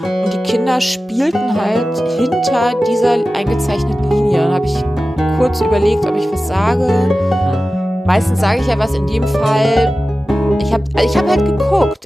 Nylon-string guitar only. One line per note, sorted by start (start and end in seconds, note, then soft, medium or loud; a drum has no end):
0.03 1.32 F#3 medium
0.03 0.26 C#5 medium
0.26 0.47 B4 medium
0.49 0.69 A4 medium
1.33 1.54 G#3 medium
1.33 1.55 F#5 medium
1.55 1.76 F#3 medium
1.55 1.75 D#5 medium
1.75 3.02 E3 medium
1.75 3.25 B3 soft
1.75 2.47 B4 soft
1.75 1.97 E5 medium
1.98 2.18 D#5 medium
2.19 2.32 E5 medium
2.32 2.47 F#5 loud
2.47 2.61 C#5 medium
2.61 2.81 B4 medium
2.82 3.03 A4 medium
3.03 3.25 E3 medium
3.03 3.25 G#4 medium
3.25 3.46 D#3 medium
3.25 3.47 F#4 medium
3.47 4.95 C#3 medium
3.47 3.68 E4 medium
3.68 3.90 F4 medium
3.90 4.11 F#4 medium
4.11 4.32 G#4 loud
4.34 4.97 F#4 medium
4.75 4.96 B2 medium
4.97 5.18 C#3 medium
4.97 5.17 E4 medium
5.18 6.86 D#3 medium
5.18 5.38 D#4 medium
5.38 5.60 F#4 medium
5.61 5.82 A4 medium
5.82 6.03 G#4 medium
6.03 6.17 F#4 medium
6.17 6.31 G#4 loud
6.32 6.46 F#4 medium
6.46 6.67 E4 medium
6.67 6.88 G#4 medium
6.89 8.59 F#3 medium
6.89 7.10 A4 medium
7.10 7.31 C#5 loud
7.31 7.52 F#5 loud
7.53 8.59 E5 medium
8.16 8.37 E3 medium
8.38 8.58 D#3 medium
8.59 10.27 C#3 medium
9.22 9.33 E5 medium
9.34 9.46 D5 medium
9.46 9.55 D#5 medium
9.56 9.66 E5 medium
9.65 9.75 F5 loud
9.77 9.87 F#5 loud
9.87 10.08 E5 medium
10.09 10.27 G#4 soft
10.29 10.49 C#3 medium
10.29 10.50 G#3 medium
10.29 10.50 D#4 medium
10.29 10.50 E4 medium
10.29 10.49 G#4 medium
10.51 10.71 D#4 soft
10.51 10.72 E4 soft
10.51 10.71 G#4 medium
10.72 muted nylon-string guitar stroke medium
10.94 11.15 D#4 soft
10.94 11.14 E4 soft
10.94 11.14 G#4 soft
10.94 11.16 B4 medium
11.14 11.35 C#3 medium
11.14 11.35 G#3 medium
11.14 11.35 D#4 medium
11.14 11.35 E4 medium
11.14 11.35 G#4 medium
11.14 11.25 C#5 medium
11.29 11.37 D#5 medium
11.36 11.57 D#4 soft
11.36 11.56 E4 soft
11.36 11.56 G#4 medium
11.36 11.59 E5 medium
11.57 11.80 C#5 medium
11.57 muted nylon-string guitar stroke medium
11.79 11.95 D#4 soft
11.79 11.95 E4 soft
11.79 11.95 G#4 medium
11.79 11.95 E5 medium